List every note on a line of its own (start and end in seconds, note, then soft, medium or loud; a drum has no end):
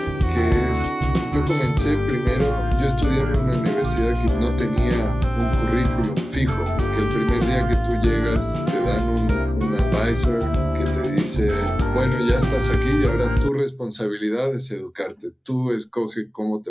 0.00 0.50 C4 medium
0.00 0.51 D4 medium
0.00 0.52 E4 medium
0.00 0.25 G4 loud
0.00 0.55 G4 medium
0.00 0.54 A#4 medium
0.00 0.47 C5 medium
0.06 muted clean electric guitar stroke soft
0.06 muted fingered electric bass stroke soft
0.06 closed hi-hat soft
0.06 high conga soft
0.06 low conga medium
0.20 0.48 E2 medium
0.20 1.48 F#4 medium
0.20 kick medium
0.20 closed hi-hat medium
0.20 low conga medium
0.37 0.50 A#3 medium
0.37 0.50 E4 medium
0.37 0.50 G4 medium
0.37 closed hi-hat soft
0.50 0.79 D2 loud
0.50 1.68 C4 medium
0.50 1.68 D4 medium
0.50 1.69 E4 medium
0.50 1.69 F#4 medium
0.50 1.70 A4 medium
0.50 muted clean electric guitar stroke soft
0.50 kick loud
0.50 closed hi-hat medium
0.50 high conga medium
0.68 0.81 A3 medium
0.68 0.82 C4 medium
0.68 0.82 F#4 medium
0.82 muted clean electric guitar stroke soft
0.82 muted fingered electric bass stroke soft
0.82 closed hi-hat medium
0.82 muted conga soft
1.00 1.13 C2 medium
1.00 muted clean electric guitar stroke soft
1.00 snare soft
1.00 closed hi-hat medium
1.00 high conga medium
1.13 muted clean electric guitar stroke soft
1.13 muted fingered electric bass stroke soft
1.13 snare loud
1.13 closed hi-hat medium
1.32 1.45 D2 medium
1.32 1.43 A3 medium
1.32 1.44 C4 medium
1.32 1.44 F#4 medium
1.32 high conga medium
1.45 1.73 D3 loud
1.45 muted clean electric guitar stroke soft
1.45 open hi-hat medium
1.50 1.80 A4 medium
1.63 muted clean electric guitar stroke soft
1.63 closed hi-hat medium
1.63 low conga medium
1.75 2.04 G1 loud
1.75 2.93 A#3 medium
1.75 1.96 A#3 medium
1.75 2.94 D4 medium
1.75 2.94 F4 medium
1.75 1.97 F4 medium
1.75 1.97 G4 medium
1.75 2.95 G4 medium
1.75 2.43 G4 medium
1.75 2.95 A4 medium
1.75 kick medium
1.75 closed hi-hat medium
2.08 muted clean electric guitar stroke soft
2.08 closed hi-hat medium
2.08 muted conga soft
2.08 high conga medium
2.27 3.49 A1 medium
2.27 2.38 A#3 soft
2.27 2.38 F4 soft
2.27 2.38 A4 soft
2.27 kick medium
2.27 closed hi-hat soft
2.39 2.69 A#3 medium
2.39 2.70 F4 medium
2.39 3.03 F4 medium
2.39 2.70 G4 medium
2.39 snare loud
2.39 closed hi-hat medium
2.39 muted conga soft
2.59 high conga soft
2.59 low conga medium
2.71 muted clean electric guitar stroke soft
2.71 kick medium
2.71 closed hi-hat medium
2.71 muted conga soft
2.71 low conga medium
2.88 muted clean electric guitar stroke soft
2.88 closed hi-hat soft
3.01 4.19 F3 medium
3.01 4.19 A#3 medium
3.01 4.19 D4 medium
3.01 3.37 D4 medium
3.01 4.20 G4 medium
3.01 4.20 A4 medium
3.01 muted clean electric guitar stroke soft
3.01 kick medium
3.01 closed hi-hat medium
3.01 high conga soft
3.19 3.32 A#3 medium
3.19 3.32 F4 medium
3.19 3.33 G4 medium
3.33 3.68 E4 medium
3.33 muted clean electric guitar stroke soft
3.33 kick medium
3.33 closed hi-hat medium
3.33 muted conga soft
3.51 muted clean electric guitar stroke soft
3.51 snare soft
3.51 closed hi-hat medium
3.51 high conga medium
3.64 3.76 A3 medium
3.64 3.77 E4 medium
3.64 4.30 F4 medium
3.64 3.77 F#4 medium
3.64 snare loud
3.64 closed hi-hat medium
3.76 3.94 A#3 medium
3.76 3.94 F4 medium
3.76 3.95 G4 medium
3.82 3.95 A#1 medium
3.82 high conga medium
3.96 4.28 A#1 medium
3.96 muted clean electric guitar stroke soft
3.96 closed hi-hat medium
3.96 muted conga soft
4.14 muted clean electric guitar stroke soft
4.14 closed hi-hat medium
4.25 4.55 C2 loud
4.25 5.44 A#3 medium
4.25 4.47 A#3 medium
4.25 5.44 D4 medium
4.25 4.59 D4 medium
4.25 4.47 E4 medium
4.25 5.45 E4 medium
4.25 4.47 G4 medium
4.25 5.45 G4 medium
4.25 5.46 C5 medium
4.25 kick medium
4.25 closed hi-hat medium
4.25 muted conga soft
4.58 5.25 D4 medium
4.58 muted clean electric guitar stroke soft
4.58 closed hi-hat medium
4.58 muted conga soft
4.58 high conga medium
4.76 5.99 A#1 medium
4.76 4.88 A#3 soft
4.76 4.88 E4 soft
4.76 4.88 G4 soft
4.76 kick medium
4.76 closed hi-hat medium
4.89 5.09 A#3 medium
4.89 5.09 E4 medium
4.89 5.09 G4 medium
4.89 snare loud
4.89 closed hi-hat medium
5.09 high conga soft
5.09 low conga medium
5.21 6.22 C4 medium
5.21 muted clean electric guitar stroke soft
5.21 kick loud
5.21 closed hi-hat medium
5.21 muted conga soft
5.21 low conga medium
5.40 5.52 A#3 soft
5.40 5.51 E4 soft
5.40 5.51 G4 soft
5.40 closed hi-hat soft
5.51 6.69 A#3 medium
5.51 6.69 D4 medium
5.51 6.70 E4 medium
5.51 6.70 G4 medium
5.51 6.71 D5 medium
5.51 muted clean electric guitar stroke soft
5.51 kick medium
5.51 closed hi-hat medium
5.51 high conga medium
5.71 muted clean electric guitar stroke soft
5.71 closed hi-hat soft
5.84 6.04 A#3 medium
5.84 6.02 E4 medium
5.84 6.01 G4 medium
5.84 kick medium
5.84 closed hi-hat medium
6.03 muted clean electric guitar stroke soft
6.03 closed hi-hat medium
6.03 high conga medium
6.16 muted clean electric guitar stroke soft
6.16 snare medium
6.16 closed hi-hat medium
6.33 6.46 D2 medium
6.33 muted clean electric guitar stroke soft
6.33 high conga medium
6.47 6.74 F1 loud
6.47 6.62 A#3 medium
6.47 6.63 E4 medium
6.47 6.63 G4 medium
6.47 6.81 A4 medium
6.47 closed hi-hat medium
6.47 muted conga soft
6.66 6.77 A#3 soft
6.66 6.77 E4 soft
6.66 6.77 G4 medium
6.66 closed hi-hat medium
6.77 7.06 G1 medium
6.77 7.95 A#3 medium
6.77 6.98 A#3 medium
6.77 7.95 D4 medium
6.77 7.96 F4 medium
6.77 6.98 F4 medium
6.77 7.43 G4 loud
6.77 7.96 G4 medium
6.77 6.98 G4 medium
6.77 7.96 A4 medium
6.77 kick medium
6.77 closed hi-hat medium
6.77 muted conga soft
6.98 closed hi-hat soft
7.09 muted clean electric guitar stroke soft
7.09 closed hi-hat medium
7.09 muted conga soft
7.09 high conga medium
7.27 8.50 A1 medium
7.27 7.39 A#3 soft
7.27 7.39 F4 soft
7.27 7.39 A4 medium
7.27 kick medium
7.27 closed hi-hat medium
7.41 7.70 A#3 medium
7.41 7.71 F4 medium
7.41 8.06 F4 medium
7.41 7.71 G4 medium
7.41 snare loud
7.41 closed hi-hat medium
7.60 high conga soft
7.60 low conga medium
7.73 muted clean electric guitar stroke soft
7.73 kick medium
7.73 closed hi-hat medium
7.73 low conga medium
7.90 muted clean electric guitar stroke soft
7.90 closed hi-hat soft
8.03 9.21 F3 medium
8.03 9.20 A#3 medium
8.03 9.21 D4 medium
8.03 8.38 D4 medium
8.03 9.22 G4 medium
8.03 9.22 A4 medium
8.03 muted clean electric guitar stroke soft
8.03 kick medium
8.03 closed hi-hat medium
8.03 muted conga soft
8.03 high conga medium
8.23 8.35 A#3 medium
8.23 8.35 F4 medium
8.23 8.35 G4 medium
8.36 8.68 E4 medium
8.36 kick medium
8.36 closed hi-hat medium
8.53 muted clean electric guitar stroke soft
8.53 snare soft
8.53 closed hi-hat medium
8.53 high conga medium
8.67 8.96 A#3 medium
8.67 9.29 F4 medium
8.67 8.96 F4 medium
8.67 8.97 G4 medium
8.67 snare medium
8.67 closed hi-hat medium
8.84 8.96 A#1 medium
8.84 high conga medium
8.98 9.29 A#1 medium
8.98 muted clean electric guitar stroke soft
8.98 closed hi-hat medium
9.16 muted clean electric guitar stroke soft
9.16 closed hi-hat medium
9.27 9.56 C2 loud
9.27 10.45 A#3 medium
9.27 9.48 A#3 medium
9.27 10.45 D4 medium
9.27 10.46 E4 medium
9.27 9.49 E4 medium
9.27 10.46 G4 medium
9.27 9.49 G4 medium
9.27 9.43 A#4 loud
9.27 10.47 C5 medium
9.27 kick loud
9.27 closed hi-hat medium
9.31 muted conga soft
9.60 10.26 G4 medium
9.60 muted clean electric guitar stroke soft
9.60 closed hi-hat medium
9.60 high conga medium
9.79 10.17 A#1 medium
9.79 9.90 A#3 soft
9.79 9.90 E4 soft
9.79 9.90 G4 medium
9.79 kick medium
9.79 closed hi-hat soft
9.91 10.11 A#3 medium
9.91 10.11 E4 medium
9.91 10.11 G4 medium
9.91 snare loud
9.91 closed hi-hat medium
10.10 closed hi-hat soft
10.10 high conga soft
10.10 low conga medium
10.22 11.23 E4 loud
10.22 muted clean electric guitar stroke soft
10.22 muted fingered electric bass stroke soft
10.22 kick medium
10.22 closed hi-hat medium
10.22 muted conga soft
10.22 low conga medium
10.41 10.95 D2 medium
10.41 10.53 A#3 soft
10.41 10.52 E4 soft
10.41 10.52 G4 medium
10.41 closed hi-hat soft
10.52 11.70 A#3 medium
10.52 11.71 D4 medium
10.52 11.71 E4 medium
10.52 11.72 G4 medium
10.52 11.72 C5 medium
10.52 muted clean electric guitar stroke soft
10.52 kick medium
10.52 closed hi-hat medium
10.52 muted conga soft
10.52 high conga medium
10.72 muted clean electric guitar stroke soft
10.86 11.05 A#3 medium
10.86 11.04 E4 medium
10.86 11.03 G4 medium
10.86 closed hi-hat medium
10.86 muted conga soft
11.04 muted clean electric guitar stroke soft
11.04 closed hi-hat medium
11.04 high conga medium
11.17 muted clean electric guitar stroke soft
11.17 snare loud
11.17 closed hi-hat medium
11.17 muted conga soft
11.34 11.47 C2 medium
11.34 muted clean electric guitar stroke soft
11.34 high conga medium
11.48 11.75 F1 medium
11.48 11.64 A#3 soft
11.48 11.64 E4 medium
11.48 11.64 G4 medium
11.48 11.82 A4 medium
11.48 open hi-hat medium
11.48 muted conga soft
11.66 11.78 A#3 soft
11.66 11.78 E4 soft
11.66 11.77 G4 medium
11.66 closed hi-hat medium
11.77 12.07 G1 medium
11.77 12.96 A#3 medium
11.77 11.99 A#3 medium
11.77 12.96 D4 medium
11.77 12.96 F4 medium
11.77 11.99 F4 medium
11.77 12.97 G4 medium
11.77 11.99 G4 medium
11.77 12.44 A#4 loud
11.77 12.97 A5 medium
11.77 kick medium
11.77 closed hi-hat medium
11.77 muted conga soft
11.98 closed hi-hat soft
12.11 muted clean electric guitar stroke soft
12.11 closed hi-hat medium
12.11 high conga medium
12.29 13.49 A1 medium
12.29 12.41 A#3 soft
12.29 12.41 F4 soft
12.29 12.40 A4 medium
12.29 kick medium
12.29 closed hi-hat medium
12.42 12.72 A#3 medium
12.42 12.72 F4 medium
12.42 13.09 G4 loud
12.42 12.73 G4 medium
12.42 snare medium
12.42 closed hi-hat medium
12.42 muted conga soft
12.61 high conga soft
12.61 low conga medium
12.73 muted clean electric guitar stroke soft
12.73 kick loud
12.73 closed hi-hat medium
12.73 low conga medium
12.91 muted clean electric guitar stroke soft
12.91 closed hi-hat soft
13.03 13.49 A#3 medium
13.03 13.49 D4 medium
13.03 13.49 F4 medium
13.03 13.49 G4 medium
13.03 13.49 C5 medium
13.03 muted clean electric guitar stroke soft
13.03 kick medium
13.03 closed hi-hat medium
13.03 muted conga soft
13.03 high conga medium
13.07 13.49 A#4 loud
13.24 13.35 A#3 medium
13.24 13.36 F4 medium
13.24 13.36 G4 medium
13.36 muted clean electric guitar stroke soft
13.36 kick medium
13.36 closed hi-hat medium